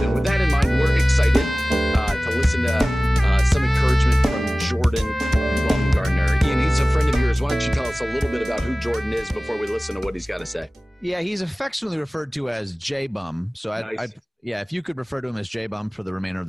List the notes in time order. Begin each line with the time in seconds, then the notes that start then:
Already playing: B1 A3 D4 G4 B4
0.16 high conga, shaker
0.27 G4, closed hi-hat, low conga, shaker
0.50 closed hi-hat, shaker
0.62 C2 A3 D4 G4 B4, kick, closed hi-hat, shaker
0.86 closed hi-hat, shaker
0.99 closed hi-hat, high conga, shaker
1.22 closed hi-hat, shaker
1.35 D2 C5, snare, closed hi-hat, shaker
1.58 closed hi-hat, shaker
1.70 A3 D4 G4 B4, closed hi-hat, low conga, shaker
1.95 muted upright bass stroke, kick, closed hi-hat, shaker
2.07 E2 B4, closed hi-hat, shaker
2.31 closed hi-hat, shaker
2.43 kick, closed hi-hat, low conga, shaker
2.67 closed hi-hat, high conga, shaker
2.79 B1 A4, snare, closed hi-hat, shaker
3.04 high conga, shaker
3.16 G4, closed hi-hat, low conga, shaker
3.39 closed hi-hat, shaker
3.51 C2, kick, closed hi-hat, shaker
3.55 A4
3.74 closed hi-hat, shaker
3.88 closed hi-hat, high conga, shaker
4.11 closed hi-hat, shaker
4.24 E2 A3 D4 G4 D5, snare, closed hi-hat, shaker
4.47 closed hi-hat, shaker
4.60 closed hi-hat, low conga, shaker
4.84 kick, closed hi-hat, high conga, shaker
4.96 D2 C5, closed hi-hat, shaker
5.20 snare, closed hi-hat, shaker
5.32 A3 D4 G4 C#5, kick, closed hi-hat, low conga, shaker
5.41 D5
5.57 closed hi-hat, high conga, shaker
5.69 C2, snare, closed hi-hat, shaker
5.93 kick, closed hi-hat, high conga, shaker
6.01 F#4, closed hi-hat
6.06 G4, low conga, shaker
6.28 closed hi-hat, shaker
6.41 C2 A3 D4 G4 A4 A#4, kick, closed hi-hat
6.49 B4
6.78 closed hi-hat
7.01 closed hi-hat
7.13 B1 G4, cross-stick, closed hi-hat
7.36 closed hi-hat
7.49 B3 E4 A4 C#5, closed hi-hat
7.73 kick, closed hi-hat
7.85 A1, closed hi-hat
8.21 B3 E4 A4 C#5, kick, closed hi-hat
8.45 closed hi-hat
8.58 C#2, cross-stick, closed hi-hat
8.82 closed hi-hat
8.94 G4, closed hi-hat
9.17 muted upright bass stroke, closed hi-hat
9.29 D2 A3 D4 G4 C5, kick, closed hi-hat
9.67 closed hi-hat
9.91 closed hi-hat
10.02 A1, cross-stick, closed hi-hat
10.26 closed hi-hat
10.38 A3 D4 G4 A4 B4, closed hi-hat
10.62 kick, closed hi-hat
10.74 G1 A3 D4 G4 B4, closed hi-hat
11.11 kick, closed hi-hat
11.35 closed hi-hat
11.47 F#1, cross-stick, closed hi-hat
11.83 closed hi-hat
12.07 muted upright bass stroke, closed hi-hat